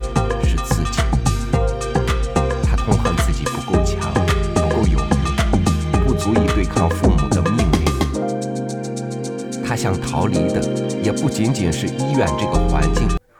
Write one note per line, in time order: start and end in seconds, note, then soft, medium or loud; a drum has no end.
0.00 0.13 A#1 medium
0.00 3.70 C3 medium
0.00 3.70 A#3 medium
0.00 3.70 F4 medium
0.00 0.13 G4 medium
0.00 0.13 A#4 medium
0.00 0.13 C5 medium
0.00 0.13 F5 medium
0.00 7.55 G5 medium
0.00 shaker medium
0.16 0.67 G#1 loud
0.16 0.41 G4 medium
0.16 0.41 A#4 medium
0.16 0.41 C5 medium
0.16 0.42 F5 medium
0.16 high agogo medium
0.16 shaker medium
0.30 cross-stick medium
0.30 shaker medium
0.43 kick loud
0.43 shaker medium
0.58 high agogo medium
0.58 shaker medium
0.71 0.96 G1 medium
0.71 cross-stick medium
0.71 shaker loud
0.85 high agogo medium
0.85 shaker medium
0.98 kick loud
0.98 clap loud
0.98 low woodblock medium
0.98 shaker medium
1.13 1.25 A#1 medium
1.13 shaker soft
1.26 1.51 G1 medium
1.26 open hi-hat medium
1.26 high agogo medium
1.26 shaker loud
1.40 shaker soft
1.53 1.92 G#1 loud
1.53 1.92 G4 loud
1.53 1.92 A#4 medium
1.53 1.92 C5 medium
1.53 1.92 F5 loud
1.53 kick loud
1.53 high agogo medium
1.53 shaker medium
1.68 shaker medium
1.81 high agogo medium
1.81 shaker medium
1.95 2.33 A#1 loud
1.95 2.33 G4 medium
1.95 2.33 A#4 medium
1.95 2.33 C5 medium
1.95 2.33 F5 medium
1.95 cross-stick loud
1.95 shaker medium
2.08 kick medium
2.08 clap loud
2.08 high agogo medium
2.08 shaker medium
2.23 shaker medium
2.36 2.87 C2 medium
2.36 2.61 G4 medium
2.36 2.61 A#4 medium
2.36 2.62 C5 medium
2.36 2.62 F5 medium
2.36 high agogo medium
2.36 shaker medium
2.50 cross-stick medium
2.50 shaker medium
2.63 kick loud
2.63 shaker medium
2.78 high agogo medium
2.78 shaker medium
2.91 3.17 G#1 loud
2.91 shaker loud
3.05 cross-stick loud
3.05 high agogo medium
3.05 shaker medium
3.18 kick loud
3.18 clap loud
3.18 low woodblock medium
3.18 shaker medium
3.33 shaker soft
3.46 cross-stick medium
3.46 open hi-hat medium
3.46 high agogo medium
3.46 shaker loud
3.61 shaker soft
3.73 4.12 F2 loud
3.73 7.55 D#3 medium
3.73 7.55 G#3 medium
3.73 5.92 F4 medium
3.73 4.12 G4 loud
3.73 4.12 G#4 medium
3.73 4.12 D#5 loud
3.73 kick loud
3.73 high agogo medium
3.73 shaker medium
3.88 shaker medium
4.01 high agogo medium
4.01 shaker medium
4.15 4.53 F2 medium
4.15 4.53 G4 medium
4.15 4.53 G#4 medium
4.15 4.53 D#5 medium
4.15 cross-stick loud
4.15 shaker medium
4.29 kick medium
4.29 clap loud
4.29 high agogo medium
4.29 shaker medium
4.43 shaker medium
4.56 5.07 D#2 medium
4.56 4.82 G4 medium
4.56 4.82 G#4 medium
4.56 4.82 D#5 medium
4.56 high agogo medium
4.56 shaker medium
4.70 cross-stick medium
4.70 shaker soft
4.84 kick loud
4.84 shaker medium
4.98 high agogo medium
4.98 shaker medium
5.11 5.37 C2 medium
5.11 cross-stick medium
5.11 shaker loud
5.25 high agogo medium
5.25 shaker medium
5.38 kick loud
5.38 clap loud
5.38 low woodblock medium
5.38 shaker medium
5.53 5.65 F2 loud
5.53 shaker soft
5.66 5.92 D#2 medium
5.66 open hi-hat medium
5.66 high agogo medium
5.66 shaker loud
5.81 shaker soft
5.93 6.32 F2 loud
5.93 7.57 D#4 medium
5.93 6.32 G4 loud
5.93 6.32 G#4 medium
5.93 6.32 D#5 loud
5.93 kick loud
5.93 high agogo medium
5.93 shaker medium
6.08 shaker soft
6.21 high agogo medium
6.21 shaker medium
6.35 6.73 D#2 medium
6.35 6.73 G4 medium
6.35 6.73 G#4 medium
6.35 6.73 D#5 medium
6.35 cross-stick loud
6.35 shaker medium
6.49 kick medium
6.49 clap loud
6.49 high agogo medium
6.49 shaker medium
6.63 shaker medium
6.76 7.02 F2 medium
6.76 7.02 G4 medium
6.76 7.02 G#4 medium
6.76 7.02 D#5 medium
6.76 high agogo medium
6.76 shaker medium
6.91 cross-stick medium
6.91 shaker soft
7.04 7.17 F3 loud
7.04 kick loud
7.04 shaker medium
7.18 high agogo medium
7.18 shaker medium
7.31 7.45 F2 medium
7.31 shaker loud
7.46 cross-stick loud
7.46 high agogo medium
7.46 shaker medium
7.59 8.14 C#3 medium
7.59 8.14 C4 medium
7.59 8.13 F4 medium
7.59 8.14 G4 medium
7.59 kick loud
7.59 snare medium
7.59 low woodblock medium
7.59 shaker medium
7.73 7.85 D#2 loud
7.73 snare medium
7.73 shaker soft
7.87 8.00 C2 medium
7.87 snare loud
7.87 open hi-hat medium
7.87 high agogo medium
7.87 shaker loud
8.01 8.13 C#2 medium
8.01 snare loud
8.01 shaker soft
8.14 12.51 C3 medium
8.14 10.30 G#3 medium
8.14 12.51 A#3 medium
8.14 10.30 D#4 medium
8.14 13.17 F4 medium
8.14 10.31 G4 medium
8.14 10.31 A#4 medium
8.14 10.31 C5 medium
8.14 8.22 D#5 medium
8.14 13.17 G5 medium
8.14 shaker medium
8.22 10.34 F5 medium
8.28 shaker soft
8.42 shaker medium
8.56 shaker medium
8.69 shaker medium
8.84 shaker medium
8.97 shaker medium
9.11 shaker soft
9.24 shaker medium
9.39 shaker medium
9.52 shaker medium
9.67 shaker medium
9.79 shaker medium
9.94 shaker soft
10.07 shaker loud
10.21 shaker soft
10.34 12.50 G#3 medium
10.34 12.50 D#4 medium
10.34 12.51 G4 medium
10.34 12.51 A#4 medium
10.34 11.97 C5 medium
10.34 11.97 D#5 medium
10.34 shaker medium
10.49 shaker soft
10.62 shaker medium
10.76 shaker medium
10.90 shaker medium
11.04 shaker medium
11.17 shaker medium
11.31 shaker soft
11.44 shaker medium
11.59 shaker medium
11.72 shaker medium
11.87 shaker medium
11.99 12.14 C5 soft
11.99 12.13 G#5 medium
11.99 shaker medium
12.14 12.27 A#5 medium
12.14 shaker soft
12.27 12.41 D#5 medium
12.27 12.41 C6 medium
12.27 shaker loud
12.41 12.68 C5 soft
12.41 12.68 G#5 medium
12.41 shaker soft
12.54 13.17 F1 medium
12.54 13.17 D#3 medium
12.54 13.17 F3 medium
12.54 13.17 G#3 medium
12.54 13.17 D#4 medium
12.54 13.17 G4 medium
12.54 13.17 G#4 medium
12.54 13.17 F5 medium
12.54 high agogo medium
12.54 shaker medium
12.69 shaker soft
12.82 high agogo medium
12.82 shaker medium
12.96 cross-stick medium
12.96 shaker medium
13.09 high agogo medium
13.09 shaker medium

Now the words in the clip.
是自己。他痛恨自己不够强，不够有用，不足以对抗父母的命令。他想逃离的也不仅仅是医院这个环境。